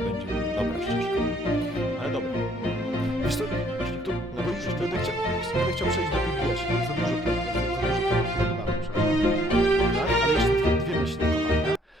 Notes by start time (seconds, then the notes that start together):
Already playing: A#3 A#4
0.00 A#1
0.13 D4 D5
0.26 A#1 A#3 D#4 G4 D#5
0.57 A#1 A#3 G4 D#5
0.71 F4 F5
0.85 A#1 A#3 G4 D#5 G5
1.15 A#1 A#3 D#4 G4 D#5
1.44 A1 F3 D4 F4 D5 D#5
1.75 A1 F3 C4 F4 C5 D#5
2.04 A1 F3 F4 D#5
2.33 A1 F3 A#3 F4 A#4 D#5
2.64 A1 F3 C4 F4 C5 D#5
2.93 A1 F3 F4 D#5
3.22 A1 F3 D4 F4 D5 D#5
3.51 A1 F3 F4 D#5
3.64 C4 C5
3.80 A#1 F3 F4 D5
4.08 A#1 F3 F4 D5
4.37 A#1 F3 D4 F4 D5
4.66 A#1 F3 F4 D5
4.80 F4 F5
4.94 F1 F3 F4 A4 D#5 A5
5.24 F1 F3 F4 D#5
5.39 A#4 A#5
5.52 F1 F3 F4 C5 D#5 C6
5.83 F1 F3 F4 A4 D#5 A5
6.11 A#1 F3 F4 G4 D5 G5
6.40 A#1 F3 F4 D5 F5
6.69 A#1 F3 F4 D5
6.96 A#1 F3 D#4 F4 D5 D#5
7.24 A#1 F3 F4 D5 F5
7.54 A#1 F3 F4 D5
7.81 A#1 F3 F4 G4 D5 G5
8.10 A#1 F3 F4 D5
8.24 F4 F5
8.38 G#1 F3 F4 C5
8.66 G#1 F3 F4 C5
8.94 G#1 F3 D#4 F4 C5 D#5
9.22 G#1 F3 F4 C5
9.35 F4 F5
9.49 A#1 A#3 F4 G4 D5 G5
9.79 A#1 A#3 F4 D5
9.92 G#4 G#5
10.05 A#1 A#3 F4 A#4 D5 A#5
10.35 A#1 A#3 F4 G4 D5 G5
10.64 D#2 A#3 G4 D#5
10.92 D#2 A#3 G4 D#5
11.20 D#2 A#3 D#4 G4 D#5
11.49 D#2 A#3 G4 D#5
11.64 G4 G5